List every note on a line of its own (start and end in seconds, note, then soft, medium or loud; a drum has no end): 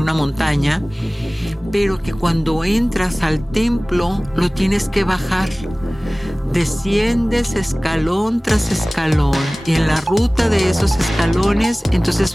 0.00 1.76 A1 medium
0.73 open hi-hat medium
1.57 open hi-hat medium
1.78 5.12 D1 medium
3.25 open hi-hat medium
4.93 open hi-hat medium
5.14 8.07 E1 medium
6.61 open hi-hat medium
7.44 open hi-hat medium
8.49 8.90 A1 loud
8.49 kick loud
8.49 closed hi-hat medium
8.49 crash loud
8.70 closed hi-hat medium
8.91 closed hi-hat medium
9.12 kick loud
9.12 closed hi-hat medium
9.33 snare loud
9.33 closed hi-hat medium
9.54 closed hi-hat medium
9.65 closed hi-hat soft
9.75 9.95 A1 loud
9.75 closed hi-hat medium
9.96 open hi-hat loud
10.07 low woodblock medium
10.17 kick loud
10.17 closed hi-hat medium
10.38 10.58 E2 loud
10.38 closed hi-hat medium
10.59 11.00 E2 loud
10.59 closed hi-hat medium
10.80 kick loud
10.80 closed hi-hat medium
10.91 low woodblock medium
11.01 11.41 A1 loud
11.01 snare loud
11.01 closed hi-hat medium
11.22 closed hi-hat medium
11.33 closed hi-hat soft
11.43 11.62 A1 loud
11.43 closed hi-hat medium
11.64 open hi-hat loud
11.64 low woodblock medium
11.85 12.25 A1 loud
11.85 kick loud
11.85 closed hi-hat medium
12.06 closed hi-hat medium
12.27 closed hi-hat medium